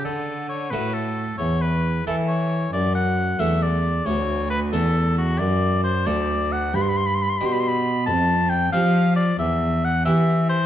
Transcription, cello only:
X:1
M:12/8
L:1/8
Q:3/8=90
K:D
V:1 name="Cello" clef=bass
D,3 A,,3 E,,3 E,3 | F,,3 E,,3 D,,3 E,,3 | [K:G] F,,3 D,,3 G,,3 B,,3 | =F,,3 =F,3 E,,3 E,3 |]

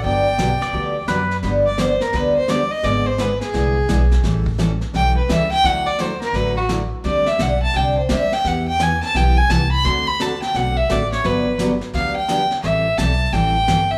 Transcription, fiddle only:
X:1
M:4/4
L:1/16
Q:"Swing" 1/4=171
K:G
V:1 name="Fiddle"
g12 z4 | z2 d2 c2 _B2 =B2 c2 d2 _e2 | d2 c2 B2 ^G8- G2 | z8 g2 B2 e2 g2 |
f2 d2 c2 _B2 =B2 F2 z4 | d2 e2 f2 a2 g2 c2 e2 g2 | f2 g2 _a2 =a2 g2 _a2 =a2 b2 | c'2 b2 a2 g2 f2 e2 d2 ^c2 |
B4 z4 =f2 g4- g z | e4 a4 g6 e2 |]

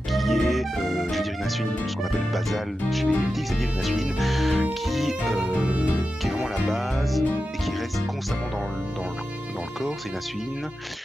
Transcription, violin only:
X:1
M:4/4
L:1/8
Q:"Swing" 1/4=175
K:Bb
V:1 name="Violin"
z8 | z8 | E2 F G A4 | B4 c2 B2 |
A4 G2 F G | D2 E2 F3 z | F8- | F8 |]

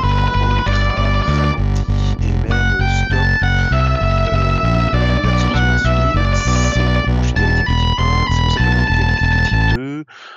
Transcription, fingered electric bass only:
X:1
M:4/4
L:1/8
Q:1/4=98
K:Em
V:1 name="Fingered electric bass" clef=bass
G,,, G,,, G,,, G,,, D,, G,,, G,,, =F,,, | F,,, F,,, F,,, F,,, C,, F,,, F,,, ^A,,, | B,,, B,,, B,,, B,,, F,,, B,,, B,,, B,,, | E,,, E,,, E,,, E,,, B,,, E,,, E,,, A,,, |]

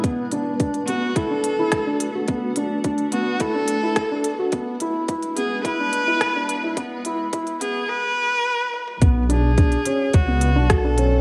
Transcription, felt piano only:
X:1
M:4/4
L:1/16
Q:1/4=107
K:Bdor
V:1 name="Felt piano"
B,2 D2 D2 B,2 E D2 E2 D2 F | B,2 D2 D2 B,2 E D2 E2 D2 F | B,2 E2 E2 B,2 E D2 E2 D2 E | B,2 E2 E2 B,2 z8 |
B,2 D2 D2 C2 z B,2 D F D C2 |]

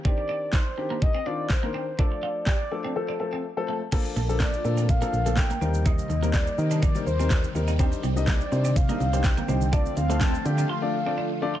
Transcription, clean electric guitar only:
X:1
M:4/4
L:1/16
Q:1/4=124
K:Eblyd
V:1 name="Clean electric guitar"
C z D z E z2 B, z C D z2 B, C z | D z F z G z2 C z D z C z2 A, z | B, z A, z B, z2 C z B, z A, z B, C z | E z2 B, C z2 D E z2 C D z2 E |
C z G, z B, z2 C z B, z G, z B, C z | D z2 A, C z2 D F z2 C D z2 F |]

